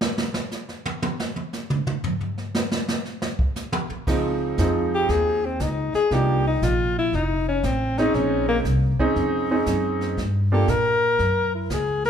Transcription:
0.01 snare
0.18 snare
0.34 snare
0.51 snare, hi-hat pedal
0.69 snare
0.85 high tom
1.02 high tom
1.20 snare
1.36 high tom
1.53 snare, hi-hat pedal
1.70 mid tom
1.87 mid tom
2.04 floor tom
2.21 floor tom
2.38 snare
2.55 snare, hi-hat pedal
2.71 snare
2.88 snare
3.05 snare
3.22 snare
3.39 kick
3.56 snare, hi-hat pedal
3.72 high tom
3.90 muted upright bass stroke, high tom
4.07 C#2 F3 G#3 C4 D#4, brush sweep, kick, snare, crash
4.58 F2 F3 G#3 C4 D#4, kick, snare, hi-hat pedal
4.95 G4
5.09 D#2 G#4, brush sweep, kick, snare
5.45 C4
5.60 C#2 D#4, kick, snare, hi-hat pedal
5.94 G#4, muted upright bass stroke, snare
6.11 C2 F3 A#3 D4 D#4 G4, brush sweep, kick, snare
6.47 D#4
6.62 A#1 F4, kick, snare, hi-hat pedal
6.99 E4
7.12 F1 D#4, brush sweep, kick, snare
7.48 C#4
7.63 A1 C4, kick, snare, hi-hat pedal
7.98 G#3 C4 C#4 D#4, snare
8.14 A#1 C#4, brush sweep, kick, snare
8.48 A#3
8.65 C2, kick, snare, hi-hat pedal
8.99 G#3 C4 C#4 D#4, muted upright bass stroke, kick
9.16 F2, brush sweep, kick, snare
9.51 G#3 C4 C#4 D#4
9.66 F#2, kick, snare, hi-hat pedal
10.01 snare
10.17 G2, brush sweep, kick, snare
10.52 A#3 D4 F4 G4 A4
10.68 A#2 A#4, kick, snare, hi-hat pedal
11.19 F#2, brush sweep, kick, snare
11.55 E4
11.70 C#2 G#4, kick, snare, hi-hat pedal
12.05 A#4, snare

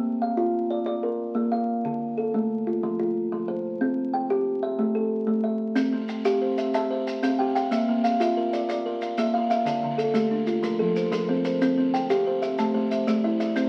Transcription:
Already playing: A#3
0.22 F5
0.37 F4
0.71 D5
0.86 D5
1.03 A#4
1.35 A#3
1.52 F5
1.85 D3
2.18 A4
2.34 A3
2.67 F4
2.83 F3
2.99 F4
3.32 F3
3.48 C5
3.81 C4
4.13 G5
4.30 G4
4.63 E5
4.79 A3
4.95 A4
5.27 A3
5.44 E5
5.75 C4, maracas
5.93 C4
6.09 G5, maracas
6.25 G4 F5, maracas
6.41 C5
6.58 E5, maracas
6.74 E5 A5, maracas
6.91 C5 E5
7.07 G5, maracas
7.23 C4 F5, maracas
7.39 G4 G5
7.55 F5 G5, maracas
7.71 A#3 E5, maracas
7.88 A#3
8.04 F5, maracas
8.20 F4 E5, maracas
8.37 A#4
8.53 D5, maracas
8.69 D5, maracas
8.86 A#4
9.02 F5, maracas
9.18 A#3 E5, maracas
9.34 F4 F5
9.50 E5 F5, maracas
9.65 D3 D5, maracas
9.83 D3
9.98 A4, maracas
10.14 A3 G4, maracas
10.31 D4
10.47 F4, maracas
10.63 F3 A#4, maracas
10.79 F3 A4
10.96 C5, maracas
11.12 F3 A#4, maracas
11.28 C4 C5
11.45 A#4 C5, maracas
11.62 C4, maracas
11.78 C4
11.94 G5, maracas
12.10 G4 F5, maracas
12.26 C5
12.42 E5, maracas
12.58 A3 A5, maracas
12.74 A3 C5
12.91 E5, maracas
13.08 A3 D5, maracas
13.24 E4 E5
13.40 D5 E5, maracas
13.56 C4 C5, maracas

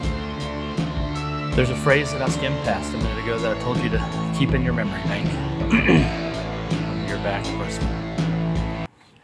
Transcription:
Already playing: F4 C5
0.03 D2 D3 A3 D4 A4, kick, closed hi-hat
0.40 D2, closed hi-hat
0.77 D2, snare, closed hi-hat
0.97 kick
1.15 E5, closed hi-hat
1.52 D2 D5, kick, closed hi-hat
1.89 D2 A3 D4, closed hi-hat
1.93 D3
2.25 D2 D3 A3, snare, closed hi-hat
2.29 D4 C5
2.64 D2 C5, closed hi-hat
2.99 A1 A2 E3 C#4, kick, closed hi-hat
3.03 A3 C#5
3.37 A1, closed hi-hat
3.75 A1, snare, closed hi-hat
3.94 kick
4.12 A1, closed hi-hat
4.49 A1, kick, high tom
4.67 kick
4.85 A1 A2 E3 A3
5.05 snare
5.22 C#2 A2 E3 A3, snare
5.60 G1, floor tom
5.78 floor tom
5.95 A1 A2 E3 A3 C#4 A4, kick, crash
6.34 A1, closed hi-hat
6.69 A1 A2 E3 A3, snare, closed hi-hat
7.07 A1 A2 E3 A3, closed hi-hat
7.26 muted distorted electric guitar stroke
7.44 A1, closed hi-hat
7.63 E3 A3
7.80 A1 A2 E3 A3, kick, closed hi-hat
8.01 muted distorted electric guitar stroke
8.18 A1 A2 E3 A3, snare, closed hi-hat
8.54 A1 A2 E3 A3, kick, closed hi-hat
8.74 E3 A3

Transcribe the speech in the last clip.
there's a phrase that I skimmed past a minute ago that I told you to keep in your memory bank when we are back at verse 5.